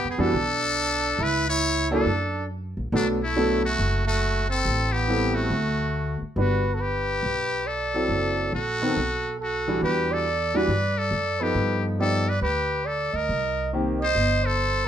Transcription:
0.04 F#2
0.08 B3 G#4
0.18 F2 E3 G3 B3 D4 F#4 A4
0.33 B1
1.19 C#2 E4
1.23 B4
1.48 E4 C#5
1.91 F#3 A#3 D4 E4 A4
2.06 F#2
2.77 A#1
2.92 B1 F#3 A3 B3 D4 A4
3.21 A3 E4
3.36 F#3 A3 B3 D4 A4
3.64 A3 F#4
3.79 F#1
4.05 A3 F#4
4.49 C4 A4
4.65 A1
4.92 B3 G4
5.08 G3 B3 C4 E4 A4
5.34 A3 F#4
5.50 D2
6.21 muted upright bass stroke
6.36 G1 G3 D4 F#4 B4
6.74 F#4 A4
6.80 G4 B4
7.23 B1
7.66 A4 D5
7.94 F#3 C4 E4 A4
8.09 F#1
8.53 A#1 F#4 A4
8.82 D#3 B3 C4 A4
8.97 B1
9.39 A4
9.43 F#4
9.68 E3 G3 D4 F#4
9.82 E2 G4 B4
10.11 A4 D5
10.54 E3 G3 D4 F#4 B4 D5
10.68 G2
10.97 A4 D5
11.11 F#2
11.40 F3 B3 D#4 G4 A4 B4
11.55 G2
11.99 F3 B3 D#4 G4 A4 D5
12.28 B4 D5
12.41 D2 G4 B4
12.85 A4 D5
13.13 D2 A#4 D#5
13.29 C2
13.73 D#3 A#3 C4 G4
14.00 C5 D#5
14.15 G1
14.44 A4 C5

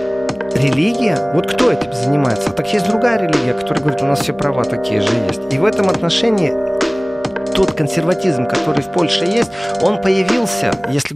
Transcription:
Already playing: C2 C4 G4 A#4 D5 D#5
0.29 C2, kick, closed hi-hat
0.41 cross-stick
0.51 closed hi-hat
0.56 closed hi-hat
0.62 closed hi-hat
0.67 closed hi-hat
0.73 G1 G3 B4 F5, kick, closed hi-hat
0.94 closed hi-hat
1.16 closed hi-hat
1.59 snare, closed hi-hat
1.81 G1, kick
2.03 closed hi-hat
2.14 G#1
2.25 closed hi-hat
2.30 G1, closed hi-hat
2.36 closed hi-hat
2.41 closed hi-hat
2.47 G1, kick, closed hi-hat
2.68 closed hi-hat
2.74 closed hi-hat
2.79 closed hi-hat
2.85 closed hi-hat
2.90 closed hi-hat
3.33 snare, closed hi-hat
3.77 G1, kick, closed hi-hat
3.88 cross-stick
3.98 closed hi-hat
4.10 G2
4.20 C2 C4 A#4 D#5, kick, closed hi-hat
4.42 closed hi-hat
4.64 closed hi-hat
5.07 snare, closed hi-hat
5.29 C2, kick
5.51 closed hi-hat
5.73 G2, closed hi-hat
5.78 closed hi-hat
5.83 closed hi-hat
5.89 closed hi-hat
5.94 C2, kick, closed hi-hat
6.16 closed hi-hat
6.38 closed hi-hat
6.81 snare, closed hi-hat
7.25 C2, kick, closed hi-hat
7.36 cross-stick
7.46 closed hi-hat
7.52 closed hi-hat
7.57 closed hi-hat
7.63 closed hi-hat
7.68 G1 G3 G4 B4 D5 F5, kick, closed hi-hat
7.90 closed hi-hat
8.12 closed hi-hat
8.55 snare, closed hi-hat
8.77 G1, kick
8.98 closed hi-hat
9.09 G#1
9.20 closed hi-hat
9.26 G1, closed hi-hat
9.31 closed hi-hat
9.37 closed hi-hat
9.42 G1, kick, closed hi-hat
9.64 closed hi-hat
9.69 closed hi-hat
9.75 closed hi-hat
9.80 closed hi-hat
9.85 closed hi-hat
10.29 snare, closed hi-hat
10.72 G1, kick, closed hi-hat
10.84 cross-stick

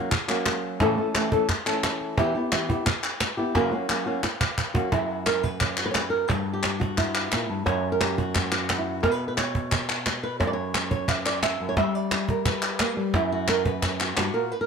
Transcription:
Already playing: F#3 A#3 C#4 F#4
0.11 muted nylon-string guitar stroke, cajon bass, clap
0.28 F#3 A#3 C#4 F#4, clap
0.46 cajon slap, clap
0.63 cajon slap
0.80 A2 C#3 E3 A3 C#4 A4, cajon bass, cajon slap
0.97 E3 A3 C#4 A4
1.14 E3 A3 C#4 A4, cajon slap, clap
1.32 E3 A3 C#4 A4, cajon bass
1.49 muted nylon-string guitar stroke, cajon bass, cajon slap, clap
1.66 E3 A3 C#4 A4, clap
1.83 cajon slap, clap
2.01 cajon slap
2.18 E3 B3 E4 G4, cajon bass
2.35 B3 E4 G4
2.52 E3 B3 E4 G4, cajon slap, clap
2.69 B3 E4 G4, cajon bass
2.86 muted nylon-string guitar stroke, cajon bass, clap
3.03 clap
3.21 cajon slap, clap
3.37 B3 E4 G4, cajon slap
3.55 F#2 C#3 F#3 A#3 C#4 F#4, cajon bass, cajon slap
3.71 F#3 A#3 C#4 F#4
3.89 F#3 A#3 C#4 F#4, cajon slap, clap
4.06 F#3 A#3 C#4 F#4
4.23 muted nylon-string guitar stroke, cajon slap, clap
4.41 cajon bass, clap
4.58 cajon bass, clap
4.74 F#3 A#3 C#4 F#4, cajon bass
4.92 F#2 E4, cajon bass, clap
5.10 F#4
5.26 A#4, cajon slap, clap
5.43 B4, cajon bass
5.60 C#5, cajon bass, clap
5.77 F#4, clap
5.86 B4
5.91 C#5, cajon slap, clap
5.98 B4
6.10 A#4
6.28 G2 B4, cajon bass
6.53 G4
6.63 cajon slap, clap
6.80 F#4, cajon bass
6.98 E4, cajon bass, cajon slap, clap
7.15 clap
7.32 A#2, cajon slap, clap
7.49 G2, cajon slap
7.66 F#2 C#5, cajon bass, cajon slap
7.92 A#4
8.01 G4, cajon slap, clap
8.18 F#4, cajon bass
8.35 G4, cajon bass, cajon slap, clap
8.52 F#4, clap
8.69 cajon slap, clap
8.78 E4
8.87 cajon slap
8.94 F#4
9.03 B2 A#4, cajon bass, cajon slap, clap
9.12 B4
9.28 B4
9.37 C#5, cajon slap, clap
9.55 cajon bass
9.72 cajon bass, clap
9.89 F#4, clap
10.06 cajon slap, clap
10.23 B4, cajon slap
10.40 F#2 C#5, cajon bass, cajon slap
10.47 D5
10.53 C#5
10.74 cajon slap, clap
10.91 C#5, cajon bass
11.08 E5, cajon bass, clap
11.26 D5, clap
11.43 E5, cajon slap, clap
11.60 F#2, cajon slap
11.69 C#5
11.77 G3 E5, cajon bass, cajon slap
11.95 D5
12.11 cajon slap, clap
12.28 A#4, cajon bass
12.46 B4, cajon bass, clap
12.62 clap
12.79 A#3, cajon slap, clap
12.97 G3
13.13 F#2 E4, cajon bass, cajon slap
13.32 F#4
13.48 A#4, cajon slap, clap
13.66 B4, cajon bass
13.83 C#5, cajon bass, cajon slap, clap
14.00 F#4, clap
14.17 G2 F#4, cajon slap, clap
14.34 A#2 A#4
14.52 B4
14.61 A#4

